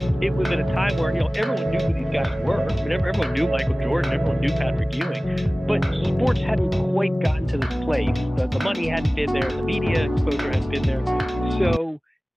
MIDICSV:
0, 0, Header, 1, 6, 480
1, 0, Start_track
1, 0, Key_signature, 2, "minor"
1, 0, Tempo, 447761
1, 95, Time_signature, 4, 2, 24, 8
1, 12620, End_track
2, 0, Start_track
2, 0, Title_t, "Analog synth pad"
2, 0, Program_c, 0, 89
2, 0, Note_on_c, 0, 59, 84
2, 0, Note_on_c, 0, 69, 74
2, 76, Note_on_c, 0, 73, 75
2, 83, Note_on_c, 0, 76, 91
2, 7243, Note_off_c, 0, 73, 0
2, 7247, Note_off_c, 0, 76, 0
2, 7248, Note_off_c, 0, 59, 0
2, 7250, Note_off_c, 0, 69, 0
2, 7770, Note_on_c, 0, 62, 90
2, 7773, Note_on_c, 0, 57, 84
2, 7773, Note_on_c, 0, 59, 76
2, 12620, Note_off_c, 0, 57, 0
2, 12620, Note_off_c, 0, 59, 0
2, 12620, Note_off_c, 0, 62, 0
2, 12620, End_track
3, 0, Start_track
3, 0, Title_t, "Tine electric piano"
3, 0, Program_c, 1, 4
3, 0, Control_c, 1, 64, 127
3, 0, Note_on_c, 1, 50, 71
3, 0, Note_on_c, 1, 52, 65
3, 0, Note_on_c, 1, 54, 72
3, 86, Note_on_c, 1, 49, 55
3, 110, Control_c, 1, 64, 0
3, 118, Note_off_c, 1, 50, 0
3, 293, Note_off_c, 1, 54, 0
3, 295, Note_off_c, 1, 52, 0
3, 317, Control_c, 1, 64, 127
3, 1697, Note_off_c, 1, 49, 0
3, 1776, Note_on_c, 1, 52, 52
3, 3382, Note_off_c, 1, 52, 0
3, 3936, Note_on_c, 1, 49, 66
3, 4414, Note_on_c, 1, 52, 52
3, 5542, Note_off_c, 1, 49, 0
3, 5619, Note_on_c, 1, 54, 58
3, 6021, Note_off_c, 1, 52, 0
3, 6086, Note_on_c, 1, 49, 66
3, 6304, Note_on_c, 1, 52, 50
3, 6435, Note_off_c, 1, 54, 0
3, 6448, Note_on_c, 1, 54, 57
3, 7042, Note_off_c, 1, 54, 0
3, 7055, Note_on_c, 1, 54, 58
3, 7248, Note_off_c, 1, 49, 0
3, 7279, Note_off_c, 1, 54, 0
3, 7281, Note_off_c, 1, 52, 0
3, 7790, Control_c, 1, 64, 0
3, 8008, Control_c, 1, 64, 127
3, 8253, Note_on_c, 1, 59, 66
3, 9860, Note_off_c, 1, 59, 0
3, 9944, Note_on_c, 1, 66, 78
3, 10160, Note_on_c, 1, 69, 52
3, 10672, Note_on_c, 1, 62, 49
3, 11546, Note_off_c, 1, 66, 0
3, 11708, Note_off_c, 1, 69, 0
3, 11867, Note_on_c, 1, 66, 83
3, 12270, Note_off_c, 1, 62, 0
3, 12620, Note_off_c, 1, 66, 0
3, 12620, End_track
4, 0, Start_track
4, 0, Title_t, "Detuned saw bass"
4, 0, Program_c, 2, 39
4, 92, Note_on_c, 2, 35, 96
4, 1283, Note_off_c, 2, 35, 0
4, 1770, Note_on_c, 2, 30, 85
4, 2864, Note_off_c, 2, 30, 0
4, 2881, Note_on_c, 2, 35, 100
4, 3921, Note_off_c, 2, 35, 0
4, 3933, Note_on_c, 2, 35, 99
4, 5123, Note_off_c, 2, 35, 0
4, 5608, Note_on_c, 2, 30, 88
4, 6703, Note_off_c, 2, 30, 0
4, 6722, Note_on_c, 2, 35, 100
4, 7047, Note_off_c, 2, 35, 0
4, 7053, Note_on_c, 2, 35, 80
4, 7294, Note_off_c, 2, 35, 0
4, 7777, Note_on_c, 2, 35, 102
4, 8965, Note_off_c, 2, 35, 0
4, 9466, Note_on_c, 2, 30, 91
4, 10553, Note_off_c, 2, 30, 0
4, 10577, Note_on_c, 2, 35, 102
4, 11143, Note_on_c, 2, 30, 81
4, 11159, Note_off_c, 2, 35, 0
4, 11608, Note_off_c, 2, 30, 0
4, 11621, Note_on_c, 2, 35, 102
4, 12620, Note_off_c, 2, 35, 0
4, 12620, End_track
5, 0, Start_track
5, 0, Title_t, "Impact"
5, 0, Program_c, 3, 103
5, 7770, Note_on_c, 3, 60, 74
5, 9693, Note_off_c, 3, 60, 0
5, 12620, End_track
6, 0, Start_track
6, 0, Title_t, "Drums"
6, 4, Note_on_c, 9, 42, 55
6, 93, Note_on_c, 9, 36, 116
6, 111, Note_off_c, 9, 42, 0
6, 200, Note_off_c, 9, 36, 0
6, 484, Note_on_c, 9, 26, 97
6, 484, Note_on_c, 9, 42, 51
6, 591, Note_off_c, 9, 26, 0
6, 591, Note_off_c, 9, 42, 0
6, 723, Note_on_c, 9, 61, 35
6, 830, Note_off_c, 9, 61, 0
6, 960, Note_on_c, 9, 42, 49
6, 1048, Note_off_c, 9, 42, 0
6, 1048, Note_on_c, 9, 42, 28
6, 1155, Note_off_c, 9, 42, 0
6, 1289, Note_on_c, 9, 36, 98
6, 1396, Note_off_c, 9, 36, 0
6, 1440, Note_on_c, 9, 42, 52
6, 1529, Note_on_c, 9, 26, 98
6, 1547, Note_off_c, 9, 42, 0
6, 1636, Note_off_c, 9, 26, 0
6, 1684, Note_on_c, 9, 42, 41
6, 1791, Note_off_c, 9, 42, 0
6, 1923, Note_on_c, 9, 42, 51
6, 2009, Note_on_c, 9, 36, 110
6, 2030, Note_off_c, 9, 42, 0
6, 2116, Note_off_c, 9, 36, 0
6, 2399, Note_on_c, 9, 36, 92
6, 2406, Note_on_c, 9, 26, 97
6, 2406, Note_on_c, 9, 42, 50
6, 2507, Note_off_c, 9, 36, 0
6, 2513, Note_off_c, 9, 26, 0
6, 2513, Note_off_c, 9, 42, 0
6, 2645, Note_on_c, 9, 61, 35
6, 2752, Note_off_c, 9, 61, 0
6, 2881, Note_on_c, 9, 36, 55
6, 2886, Note_on_c, 9, 42, 49
6, 2886, Note_on_c, 9, 61, 57
6, 2972, Note_off_c, 9, 42, 0
6, 2972, Note_on_c, 9, 42, 27
6, 2988, Note_off_c, 9, 36, 0
6, 2993, Note_off_c, 9, 61, 0
6, 3079, Note_off_c, 9, 42, 0
6, 3211, Note_on_c, 9, 36, 95
6, 3318, Note_off_c, 9, 36, 0
6, 3364, Note_on_c, 9, 42, 53
6, 3364, Note_on_c, 9, 61, 37
6, 3454, Note_on_c, 9, 26, 97
6, 3471, Note_off_c, 9, 42, 0
6, 3471, Note_off_c, 9, 61, 0
6, 3561, Note_off_c, 9, 26, 0
6, 3610, Note_on_c, 9, 42, 40
6, 3717, Note_off_c, 9, 42, 0
6, 3846, Note_on_c, 9, 42, 52
6, 3932, Note_on_c, 9, 36, 109
6, 3953, Note_off_c, 9, 42, 0
6, 4039, Note_off_c, 9, 36, 0
6, 4325, Note_on_c, 9, 26, 97
6, 4325, Note_on_c, 9, 42, 53
6, 4432, Note_off_c, 9, 26, 0
6, 4432, Note_off_c, 9, 42, 0
6, 4565, Note_on_c, 9, 61, 37
6, 4673, Note_off_c, 9, 61, 0
6, 4805, Note_on_c, 9, 42, 51
6, 4893, Note_off_c, 9, 42, 0
6, 4893, Note_on_c, 9, 42, 30
6, 5000, Note_off_c, 9, 42, 0
6, 5131, Note_on_c, 9, 36, 90
6, 5239, Note_off_c, 9, 36, 0
6, 5283, Note_on_c, 9, 42, 55
6, 5375, Note_on_c, 9, 26, 97
6, 5390, Note_off_c, 9, 42, 0
6, 5482, Note_off_c, 9, 26, 0
6, 5522, Note_on_c, 9, 42, 40
6, 5629, Note_off_c, 9, 42, 0
6, 5764, Note_on_c, 9, 42, 55
6, 5849, Note_on_c, 9, 36, 112
6, 5871, Note_off_c, 9, 42, 0
6, 5956, Note_off_c, 9, 36, 0
6, 6242, Note_on_c, 9, 26, 99
6, 6242, Note_on_c, 9, 36, 95
6, 6242, Note_on_c, 9, 42, 55
6, 6349, Note_off_c, 9, 26, 0
6, 6349, Note_off_c, 9, 36, 0
6, 6349, Note_off_c, 9, 42, 0
6, 6479, Note_on_c, 9, 42, 30
6, 6479, Note_on_c, 9, 61, 38
6, 6586, Note_off_c, 9, 42, 0
6, 6586, Note_off_c, 9, 61, 0
6, 6720, Note_on_c, 9, 42, 55
6, 6720, Note_on_c, 9, 61, 61
6, 6721, Note_on_c, 9, 36, 59
6, 6811, Note_off_c, 9, 42, 0
6, 6811, Note_on_c, 9, 42, 31
6, 6827, Note_off_c, 9, 61, 0
6, 6828, Note_off_c, 9, 36, 0
6, 6918, Note_off_c, 9, 42, 0
6, 7050, Note_on_c, 9, 36, 96
6, 7157, Note_off_c, 9, 36, 0
6, 7206, Note_on_c, 9, 42, 58
6, 7206, Note_on_c, 9, 61, 37
6, 7313, Note_off_c, 9, 42, 0
6, 7313, Note_off_c, 9, 61, 0
6, 7774, Note_on_c, 9, 42, 61
6, 7775, Note_on_c, 9, 36, 117
6, 7881, Note_off_c, 9, 42, 0
6, 7882, Note_off_c, 9, 36, 0
6, 8019, Note_on_c, 9, 69, 70
6, 8126, Note_off_c, 9, 69, 0
6, 8167, Note_on_c, 9, 36, 57
6, 8168, Note_on_c, 9, 26, 104
6, 8261, Note_on_c, 9, 42, 56
6, 8275, Note_off_c, 9, 26, 0
6, 8275, Note_off_c, 9, 36, 0
6, 8369, Note_off_c, 9, 42, 0
6, 8499, Note_on_c, 9, 69, 66
6, 8607, Note_off_c, 9, 69, 0
6, 8650, Note_on_c, 9, 61, 67
6, 8742, Note_on_c, 9, 42, 59
6, 8757, Note_off_c, 9, 61, 0
6, 8849, Note_off_c, 9, 42, 0
6, 8978, Note_on_c, 9, 36, 97
6, 8983, Note_on_c, 9, 69, 71
6, 9085, Note_off_c, 9, 36, 0
6, 9090, Note_off_c, 9, 69, 0
6, 9132, Note_on_c, 9, 42, 58
6, 9132, Note_on_c, 9, 61, 57
6, 9225, Note_off_c, 9, 42, 0
6, 9225, Note_on_c, 9, 26, 104
6, 9225, Note_on_c, 9, 42, 55
6, 9239, Note_off_c, 9, 61, 0
6, 9332, Note_off_c, 9, 26, 0
6, 9332, Note_off_c, 9, 42, 0
6, 9379, Note_on_c, 9, 42, 59
6, 9467, Note_on_c, 9, 69, 72
6, 9486, Note_off_c, 9, 42, 0
6, 9574, Note_off_c, 9, 69, 0
6, 9619, Note_on_c, 9, 42, 34
6, 9701, Note_on_c, 9, 36, 125
6, 9702, Note_off_c, 9, 42, 0
6, 9702, Note_on_c, 9, 42, 61
6, 9808, Note_off_c, 9, 36, 0
6, 9809, Note_off_c, 9, 42, 0
6, 9944, Note_on_c, 9, 69, 71
6, 10051, Note_off_c, 9, 69, 0
6, 10092, Note_on_c, 9, 36, 59
6, 10095, Note_on_c, 9, 26, 111
6, 10181, Note_on_c, 9, 42, 56
6, 10200, Note_off_c, 9, 36, 0
6, 10202, Note_off_c, 9, 26, 0
6, 10288, Note_off_c, 9, 42, 0
6, 10424, Note_on_c, 9, 69, 67
6, 10531, Note_off_c, 9, 69, 0
6, 10575, Note_on_c, 9, 61, 65
6, 10668, Note_off_c, 9, 61, 0
6, 10668, Note_on_c, 9, 42, 55
6, 10668, Note_on_c, 9, 61, 52
6, 10775, Note_off_c, 9, 42, 0
6, 10775, Note_off_c, 9, 61, 0
6, 10901, Note_on_c, 9, 36, 104
6, 10908, Note_on_c, 9, 61, 37
6, 10908, Note_on_c, 9, 69, 69
6, 11009, Note_off_c, 9, 36, 0
6, 11015, Note_off_c, 9, 61, 0
6, 11015, Note_off_c, 9, 69, 0
6, 11057, Note_on_c, 9, 42, 60
6, 11142, Note_off_c, 9, 42, 0
6, 11142, Note_on_c, 9, 26, 110
6, 11142, Note_on_c, 9, 42, 57
6, 11249, Note_off_c, 9, 26, 0
6, 11249, Note_off_c, 9, 42, 0
6, 11289, Note_on_c, 9, 42, 57
6, 11289, Note_on_c, 9, 61, 67
6, 11291, Note_on_c, 9, 36, 62
6, 11377, Note_on_c, 9, 69, 68
6, 11396, Note_off_c, 9, 42, 0
6, 11396, Note_off_c, 9, 61, 0
6, 11398, Note_off_c, 9, 36, 0
6, 11484, Note_off_c, 9, 69, 0
6, 11529, Note_on_c, 9, 42, 34
6, 11616, Note_off_c, 9, 42, 0
6, 11616, Note_on_c, 9, 42, 60
6, 11619, Note_on_c, 9, 36, 126
6, 11723, Note_off_c, 9, 42, 0
6, 11726, Note_off_c, 9, 36, 0
6, 11857, Note_on_c, 9, 69, 68
6, 11964, Note_off_c, 9, 69, 0
6, 12006, Note_on_c, 9, 26, 108
6, 12010, Note_on_c, 9, 36, 59
6, 12098, Note_on_c, 9, 42, 56
6, 12113, Note_off_c, 9, 26, 0
6, 12117, Note_off_c, 9, 36, 0
6, 12205, Note_off_c, 9, 42, 0
6, 12333, Note_on_c, 9, 69, 69
6, 12440, Note_off_c, 9, 69, 0
6, 12485, Note_on_c, 9, 61, 62
6, 12574, Note_on_c, 9, 42, 57
6, 12592, Note_off_c, 9, 61, 0
6, 12620, Note_off_c, 9, 42, 0
6, 12620, End_track
0, 0, End_of_file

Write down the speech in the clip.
it was at a time where you know everyone knew who these guys were. I mean, everyone knew Michael Jordan, everyone knew Patrick Ewing, but sports hadn't quite gotten to this place. The the money hadn't mm-hmm. been there, the media exposure hadn't been there, so